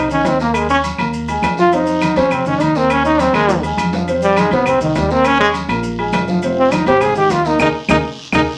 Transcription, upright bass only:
0, 0, Header, 1, 2, 480
1, 0, Start_track
1, 0, Tempo, 293542
1, 899, Time_signature, 4, 2, 24, 8
1, 14014, End_track
2, 0, Start_track
2, 0, Title_t, "Upright bass"
2, 0, Program_c, 0, 32
2, 0, Note_on_c, 0, 36, 88
2, 363, Note_off_c, 0, 36, 0
2, 402, Note_on_c, 0, 39, 94
2, 1523, Note_off_c, 0, 39, 0
2, 1609, Note_on_c, 0, 39, 92
2, 2285, Note_off_c, 0, 39, 0
2, 2327, Note_on_c, 0, 41, 92
2, 3446, Note_off_c, 0, 41, 0
2, 3532, Note_on_c, 0, 41, 101
2, 4208, Note_off_c, 0, 41, 0
2, 4253, Note_on_c, 0, 39, 88
2, 5370, Note_off_c, 0, 39, 0
2, 5448, Note_on_c, 0, 39, 94
2, 6126, Note_off_c, 0, 39, 0
2, 6168, Note_on_c, 0, 41, 92
2, 7288, Note_off_c, 0, 41, 0
2, 7372, Note_on_c, 0, 36, 99
2, 8048, Note_off_c, 0, 36, 0
2, 8097, Note_on_c, 0, 39, 89
2, 9212, Note_off_c, 0, 39, 0
2, 9297, Note_on_c, 0, 34, 98
2, 9970, Note_off_c, 0, 34, 0
2, 10016, Note_on_c, 0, 29, 99
2, 11131, Note_off_c, 0, 29, 0
2, 11220, Note_on_c, 0, 32, 98
2, 11891, Note_off_c, 0, 32, 0
2, 11936, Note_on_c, 0, 39, 92
2, 12385, Note_off_c, 0, 39, 0
2, 12414, Note_on_c, 0, 39, 88
2, 12597, Note_off_c, 0, 39, 0
2, 12894, Note_on_c, 0, 39, 113
2, 13076, Note_off_c, 0, 39, 0
2, 13618, Note_on_c, 0, 39, 99
2, 13797, Note_off_c, 0, 39, 0
2, 14014, End_track
0, 0, End_of_file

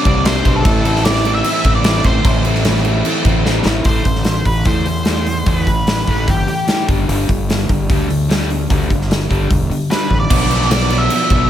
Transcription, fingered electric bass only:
0, 0, Header, 1, 2, 480
1, 0, Start_track
1, 0, Key_signature, 0, "minor"
1, 0, Tempo, 401875
1, 778, Time_signature, 4, 2, 24, 8
1, 13725, End_track
2, 0, Start_track
2, 0, Title_t, "Fingered electric bass"
2, 0, Program_c, 0, 33
2, 65, Note_on_c, 0, 36, 89
2, 498, Note_off_c, 0, 36, 0
2, 541, Note_on_c, 0, 35, 87
2, 778, Note_off_c, 0, 35, 0
2, 778, Note_on_c, 0, 33, 108
2, 1682, Note_off_c, 0, 33, 0
2, 1962, Note_on_c, 0, 33, 88
2, 2399, Note_off_c, 0, 33, 0
2, 2440, Note_on_c, 0, 33, 87
2, 2660, Note_off_c, 0, 33, 0
2, 2682, Note_on_c, 0, 33, 101
2, 3591, Note_off_c, 0, 33, 0
2, 3882, Note_on_c, 0, 33, 88
2, 4318, Note_off_c, 0, 33, 0
2, 4356, Note_on_c, 0, 33, 87
2, 4577, Note_off_c, 0, 33, 0
2, 4594, Note_on_c, 0, 33, 86
2, 4816, Note_off_c, 0, 33, 0
2, 4840, Note_on_c, 0, 33, 76
2, 5279, Note_off_c, 0, 33, 0
2, 5321, Note_on_c, 0, 33, 82
2, 5541, Note_off_c, 0, 33, 0
2, 5558, Note_on_c, 0, 40, 77
2, 6478, Note_off_c, 0, 40, 0
2, 6522, Note_on_c, 0, 40, 87
2, 6745, Note_off_c, 0, 40, 0
2, 6770, Note_on_c, 0, 33, 75
2, 7210, Note_off_c, 0, 33, 0
2, 7259, Note_on_c, 0, 33, 82
2, 7477, Note_off_c, 0, 33, 0
2, 7496, Note_on_c, 0, 31, 83
2, 7716, Note_off_c, 0, 31, 0
2, 8224, Note_on_c, 0, 31, 81
2, 8443, Note_off_c, 0, 31, 0
2, 8462, Note_on_c, 0, 31, 93
2, 8682, Note_off_c, 0, 31, 0
2, 8704, Note_on_c, 0, 31, 80
2, 9144, Note_off_c, 0, 31, 0
2, 9186, Note_on_c, 0, 31, 78
2, 9406, Note_off_c, 0, 31, 0
2, 9434, Note_on_c, 0, 38, 83
2, 10346, Note_off_c, 0, 38, 0
2, 10397, Note_on_c, 0, 38, 91
2, 10614, Note_off_c, 0, 38, 0
2, 10631, Note_on_c, 0, 31, 82
2, 11070, Note_off_c, 0, 31, 0
2, 11115, Note_on_c, 0, 31, 81
2, 11333, Note_off_c, 0, 31, 0
2, 11356, Note_on_c, 0, 28, 88
2, 11573, Note_off_c, 0, 28, 0
2, 12067, Note_on_c, 0, 33, 76
2, 12287, Note_off_c, 0, 33, 0
2, 12307, Note_on_c, 0, 35, 103
2, 13217, Note_off_c, 0, 35, 0
2, 13502, Note_on_c, 0, 35, 90
2, 13725, Note_off_c, 0, 35, 0
2, 13725, End_track
0, 0, End_of_file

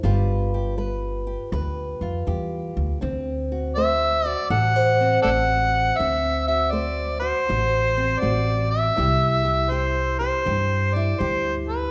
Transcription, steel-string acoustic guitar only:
0, 0, Header, 1, 2, 480
1, 0, Start_track
1, 0, Tempo, 744417
1, 22, Time_signature, 4, 2, 24, 8
1, 7676, End_track
2, 0, Start_track
2, 0, Title_t, "Steel-string acoustic guitar"
2, 0, Program_c, 0, 25
2, 20, Note_on_c, 0, 43, 79
2, 24, Note_on_c, 0, 55, 67
2, 26, Note_on_c, 0, 65, 60
2, 31, Note_on_c, 0, 67, 67
2, 36, Note_on_c, 0, 71, 68
2, 341, Note_off_c, 0, 67, 0
2, 349, Note_on_c, 0, 67, 57
2, 469, Note_off_c, 0, 43, 0
2, 493, Note_off_c, 0, 55, 0
2, 497, Note_off_c, 0, 71, 0
2, 501, Note_on_c, 0, 55, 66
2, 504, Note_on_c, 0, 71, 65
2, 810, Note_off_c, 0, 67, 0
2, 817, Note_on_c, 0, 67, 56
2, 949, Note_off_c, 0, 55, 0
2, 981, Note_off_c, 0, 71, 0
2, 983, Note_on_c, 0, 50, 60
2, 988, Note_on_c, 0, 71, 68
2, 1295, Note_off_c, 0, 65, 0
2, 1303, Note_on_c, 0, 65, 54
2, 1430, Note_off_c, 0, 50, 0
2, 1456, Note_off_c, 0, 67, 0
2, 1461, Note_on_c, 0, 55, 61
2, 1465, Note_on_c, 0, 67, 60
2, 1909, Note_off_c, 0, 55, 0
2, 1923, Note_off_c, 0, 67, 0
2, 1925, Note_off_c, 0, 65, 0
2, 1926, Note_off_c, 0, 71, 0
2, 1941, Note_on_c, 0, 50, 66
2, 1946, Note_on_c, 0, 60, 60
2, 2269, Note_on_c, 0, 66, 58
2, 2389, Note_off_c, 0, 50, 0
2, 2430, Note_on_c, 0, 57, 71
2, 2438, Note_on_c, 0, 72, 74
2, 2742, Note_off_c, 0, 66, 0
2, 2745, Note_on_c, 0, 66, 58
2, 2873, Note_off_c, 0, 57, 0
2, 2904, Note_off_c, 0, 72, 0
2, 2906, Note_on_c, 0, 69, 64
2, 2911, Note_on_c, 0, 45, 70
2, 3068, Note_off_c, 0, 69, 0
2, 3068, Note_on_c, 0, 72, 61
2, 3226, Note_off_c, 0, 60, 0
2, 3228, Note_on_c, 0, 60, 59
2, 3353, Note_off_c, 0, 45, 0
2, 3372, Note_off_c, 0, 66, 0
2, 3377, Note_on_c, 0, 57, 66
2, 3381, Note_on_c, 0, 66, 61
2, 3827, Note_off_c, 0, 57, 0
2, 3841, Note_off_c, 0, 66, 0
2, 3863, Note_on_c, 0, 50, 67
2, 3865, Note_off_c, 0, 72, 0
2, 3867, Note_off_c, 0, 60, 0
2, 3869, Note_on_c, 0, 60, 55
2, 4180, Note_on_c, 0, 66, 66
2, 4309, Note_off_c, 0, 50, 0
2, 4335, Note_on_c, 0, 57, 68
2, 4339, Note_on_c, 0, 72, 67
2, 4645, Note_off_c, 0, 66, 0
2, 4653, Note_on_c, 0, 66, 65
2, 4785, Note_off_c, 0, 57, 0
2, 4819, Note_off_c, 0, 66, 0
2, 4825, Note_on_c, 0, 45, 69
2, 4828, Note_on_c, 0, 66, 65
2, 5133, Note_off_c, 0, 60, 0
2, 5141, Note_on_c, 0, 60, 59
2, 5271, Note_off_c, 0, 45, 0
2, 5293, Note_off_c, 0, 66, 0
2, 5298, Note_on_c, 0, 57, 68
2, 5301, Note_on_c, 0, 66, 68
2, 5747, Note_off_c, 0, 57, 0
2, 5760, Note_off_c, 0, 72, 0
2, 5761, Note_off_c, 0, 66, 0
2, 5780, Note_on_c, 0, 48, 81
2, 5783, Note_off_c, 0, 60, 0
2, 5784, Note_on_c, 0, 55, 62
2, 5788, Note_on_c, 0, 64, 59
2, 5796, Note_on_c, 0, 67, 69
2, 6091, Note_off_c, 0, 67, 0
2, 6094, Note_on_c, 0, 67, 68
2, 6228, Note_off_c, 0, 48, 0
2, 6255, Note_off_c, 0, 55, 0
2, 6258, Note_on_c, 0, 55, 67
2, 6264, Note_off_c, 0, 67, 0
2, 6267, Note_on_c, 0, 67, 73
2, 6579, Note_off_c, 0, 67, 0
2, 6581, Note_on_c, 0, 67, 64
2, 6707, Note_off_c, 0, 55, 0
2, 6741, Note_on_c, 0, 55, 68
2, 6748, Note_off_c, 0, 67, 0
2, 6751, Note_on_c, 0, 67, 72
2, 7060, Note_off_c, 0, 64, 0
2, 7067, Note_on_c, 0, 64, 61
2, 7189, Note_off_c, 0, 55, 0
2, 7222, Note_on_c, 0, 55, 64
2, 7224, Note_off_c, 0, 67, 0
2, 7226, Note_on_c, 0, 67, 76
2, 7670, Note_off_c, 0, 55, 0
2, 7676, Note_off_c, 0, 64, 0
2, 7676, Note_off_c, 0, 67, 0
2, 7676, End_track
0, 0, End_of_file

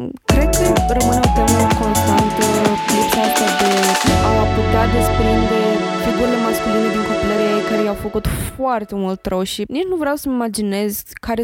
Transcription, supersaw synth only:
0, 0, Header, 1, 2, 480
1, 0, Start_track
1, 0, Key_signature, 3, "minor"
1, 0, Tempo, 472441
1, 300, Time_signature, 4, 2, 24, 8
1, 9397, End_track
2, 0, Start_track
2, 0, Title_t, "Supersaw synth"
2, 0, Program_c, 0, 81
2, 300, Note_on_c, 0, 64, 86
2, 300, Note_on_c, 0, 66, 78
2, 300, Note_on_c, 0, 69, 75
2, 300, Note_on_c, 0, 73, 80
2, 300, Note_on_c, 0, 76, 88
2, 511, Note_off_c, 0, 64, 0
2, 511, Note_off_c, 0, 66, 0
2, 511, Note_off_c, 0, 69, 0
2, 511, Note_off_c, 0, 73, 0
2, 511, Note_off_c, 0, 76, 0
2, 540, Note_on_c, 0, 64, 99
2, 540, Note_on_c, 0, 66, 90
2, 540, Note_on_c, 0, 69, 89
2, 540, Note_on_c, 0, 73, 88
2, 540, Note_on_c, 0, 76, 106
2, 722, Note_off_c, 0, 64, 0
2, 722, Note_off_c, 0, 66, 0
2, 722, Note_off_c, 0, 69, 0
2, 722, Note_off_c, 0, 73, 0
2, 722, Note_off_c, 0, 76, 0
2, 1500, Note_on_c, 0, 61, 84
2, 1500, Note_on_c, 0, 64, 82
2, 1500, Note_on_c, 0, 73, 78
2, 1500, Note_on_c, 0, 76, 93
2, 1501, Note_on_c, 0, 69, 80
2, 1951, Note_off_c, 0, 61, 0
2, 1952, Note_off_c, 0, 64, 0
2, 1952, Note_off_c, 0, 69, 0
2, 1952, Note_off_c, 0, 73, 0
2, 1952, Note_off_c, 0, 76, 0
2, 1980, Note_on_c, 0, 61, 74
2, 1980, Note_on_c, 0, 64, 71
2, 1980, Note_on_c, 0, 69, 72
2, 1980, Note_on_c, 0, 73, 71
2, 1980, Note_on_c, 0, 78, 86
2, 2191, Note_off_c, 0, 61, 0
2, 2191, Note_off_c, 0, 64, 0
2, 2191, Note_off_c, 0, 69, 0
2, 2191, Note_off_c, 0, 73, 0
2, 2191, Note_off_c, 0, 78, 0
2, 2220, Note_on_c, 0, 64, 85
2, 2220, Note_on_c, 0, 66, 79
2, 2220, Note_on_c, 0, 69, 78
2, 2220, Note_on_c, 0, 73, 76
2, 2220, Note_on_c, 0, 76, 97
2, 2431, Note_off_c, 0, 64, 0
2, 2431, Note_off_c, 0, 66, 0
2, 2431, Note_off_c, 0, 69, 0
2, 2431, Note_off_c, 0, 73, 0
2, 2431, Note_off_c, 0, 76, 0
2, 2460, Note_on_c, 0, 64, 98
2, 2460, Note_on_c, 0, 66, 91
2, 2460, Note_on_c, 0, 69, 92
2, 2460, Note_on_c, 0, 73, 92
2, 2460, Note_on_c, 0, 76, 109
2, 2642, Note_off_c, 0, 64, 0
2, 2642, Note_off_c, 0, 66, 0
2, 2642, Note_off_c, 0, 69, 0
2, 2642, Note_off_c, 0, 73, 0
2, 2642, Note_off_c, 0, 76, 0
2, 3420, Note_on_c, 0, 62, 86
2, 3420, Note_on_c, 0, 66, 78
2, 3420, Note_on_c, 0, 69, 79
2, 3420, Note_on_c, 0, 74, 80
2, 3420, Note_on_c, 0, 78, 93
2, 3871, Note_off_c, 0, 62, 0
2, 3871, Note_off_c, 0, 66, 0
2, 3871, Note_off_c, 0, 69, 0
2, 3871, Note_off_c, 0, 74, 0
2, 3871, Note_off_c, 0, 78, 0
2, 3900, Note_on_c, 0, 62, 78
2, 3900, Note_on_c, 0, 66, 72
2, 3900, Note_on_c, 0, 69, 74
2, 3900, Note_on_c, 0, 74, 70
2, 3900, Note_on_c, 0, 81, 89
2, 4111, Note_off_c, 0, 62, 0
2, 4111, Note_off_c, 0, 66, 0
2, 4111, Note_off_c, 0, 69, 0
2, 4111, Note_off_c, 0, 74, 0
2, 4111, Note_off_c, 0, 81, 0
2, 4140, Note_on_c, 0, 64, 85
2, 4140, Note_on_c, 0, 66, 80
2, 4140, Note_on_c, 0, 69, 76
2, 4140, Note_on_c, 0, 73, 78
2, 4140, Note_on_c, 0, 76, 93
2, 7921, Note_off_c, 0, 64, 0
2, 7921, Note_off_c, 0, 66, 0
2, 7921, Note_off_c, 0, 69, 0
2, 7921, Note_off_c, 0, 73, 0
2, 7921, Note_off_c, 0, 76, 0
2, 9397, End_track
0, 0, End_of_file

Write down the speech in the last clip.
cred că rămâne o temă constantă lipsa asta de a putea desprinde figurile masculine din copilăria ei care i-au făcut foarte mult rău și nici nu vreau să-mi imaginez care